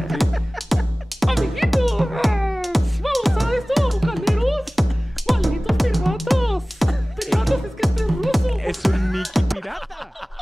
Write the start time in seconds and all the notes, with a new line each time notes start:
0.10 muted conga
0.21 kick, closed hi-hat
0.61 closed hi-hat
0.71 kick, closed hi-hat
1.12 closed hi-hat
1.22 kick, closed hi-hat
1.37 closed hi-hat, low conga
1.62 kick
1.73 kick, closed hi-hat
1.88 closed hi-hat
1.99 high conga
2.24 kick, closed hi-hat
2.64 closed hi-hat
2.75 kick, closed hi-hat
3.15 closed hi-hat
3.26 kick, closed hi-hat
3.40 closed hi-hat, low conga
3.77 kick, closed hi-hat
3.91 closed hi-hat, muted conga
4.02 high conga
4.17 muted conga
4.27 kick, closed hi-hat
4.67 closed hi-hat
4.78 kick, closed hi-hat
5.18 closed hi-hat
5.29 kick, closed hi-hat
5.44 closed hi-hat, low conga
5.69 kick
5.80 kick, closed hi-hat
5.94 closed hi-hat, high conga
6.06 high conga
6.20 closed hi-hat
6.31 kick, closed hi-hat
6.71 closed hi-hat
6.81 kick, closed hi-hat
7.21 closed hi-hat
7.32 kick, closed hi-hat
7.47 closed hi-hat, low conga
7.83 kick, closed hi-hat
7.98 closed hi-hat, muted conga
8.09 high conga
8.23 muted conga
8.34 kick, closed hi-hat
8.74 closed hi-hat
8.85 kick, closed hi-hat
9.25 closed hi-hat
9.36 kick, closed hi-hat